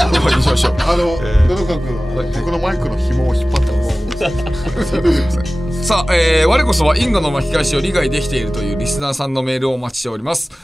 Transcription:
Already playing: C2 F3 F4 G4 D#5
0.00 closed hi-hat
0.77 F1, kick, snare, closed hi-hat
1.16 F1
1.56 closed hi-hat
2.33 closed hi-hat
2.55 F1
2.72 closed hi-hat
2.94 C2
3.12 closed hi-hat
3.51 closed hi-hat
3.89 kick, snare, closed hi-hat
4.28 closed hi-hat
4.51 F1
4.68 closed hi-hat
5.06 C2, closed hi-hat
5.45 F1, closed hi-hat
6.07 C2
6.23 closed hi-hat
6.37 G#4
7.01 G#1, kick, snare, closed hi-hat
7.39 F1
7.79 closed hi-hat
8.56 closed hi-hat
8.79 F1

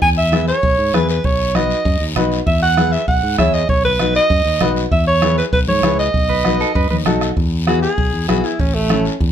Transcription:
0.02 E2 G#5, bombo low, long guiro
0.17 E5
0.32 E4 G#4 B4, bombo rim, high conga, short guiro
0.48 C#5, short guiro
0.63 B1, bombo low, long guiro
0.78 G#2
0.93 E2 E4 G#4 B4, bombo rim, high conga, short guiro
1.09 B4, short guiro
1.24 B1 C#5, bombo low, long guiro
1.55 D#4 F#4 B4 D#5, bombo rim, high conga, short guiro
1.71 short guiro
1.85 F#2, bombo low, long guiro
2.01 D#2
2.16 B1 D#4 F#4 B4, bombo rim, high conga, low conga, short guiro
2.32 short guiro
2.47 E2 E5, bombo low, long guiro
2.62 F#5
2.77 E4 G#4 B4, bombo rim, high conga, short guiro
2.92 E5, short guiro
3.08 B1 F#5, bombo low, long guiro
3.23 G#2
3.38 E2 E4 G#4 C#5 E5, bombo low, bombo rim, high conga, short guiro
3.54 D#5, short guiro
3.69 B1 C#5, bombo low, long guiro
3.84 B4, low conga
3.99 D#4 F#4 B4, bombo rim, high conga, short guiro
4.15 D#5, short guiro
4.30 F#2, bombo low, long guiro
4.45 D#2
4.61 B1 D#4 F#4 B4, bombo rim, high conga, low conga, short guiro
4.76 short guiro
4.91 E2 E5, bombo low, long guiro
5.07 C#5
5.22 E4 G#4 B4, bombo rim, high conga, short guiro
5.38 B4, short guiro
5.53 B1 B4, bombo low, long guiro
5.68 G#2 C#5, high conga
5.83 C#2 E4 G#4 B4, bombo rim, high conga, short guiro
5.99 D#5, short guiro
6.14 B1, bombo low, long guiro
6.29 B4, low conga
6.44 D#4 F#4 B4, bombo rim, high conga, short guiro
6.60 A4, short guiro
6.75 F#2 B4, bombo low, long guiro
6.91 D#2 B4, high conga
7.06 B1 D#4 F#4 A4, bombo rim, high conga, low conga, short guiro
7.21 bombo rim, short guiro
7.37 E2, bombo low, long guiro
7.67 B3 E4 F#4 G#4, bombo rim, high conga, short guiro
7.82 G#4, short guiro
7.98 B1, bombo low, long guiro
8.13 E2
8.28 B1 B3 E4 F#4 G#4, bombo rim, high conga, short guiro
8.44 E4, short guiro
8.59 A1 C#4, bombo low, long guiro
8.74 A3
8.90 C#4 E4 A4, bombo rim, high conga, short guiro
9.05 short guiro
9.20 E2, bombo low, long guiro

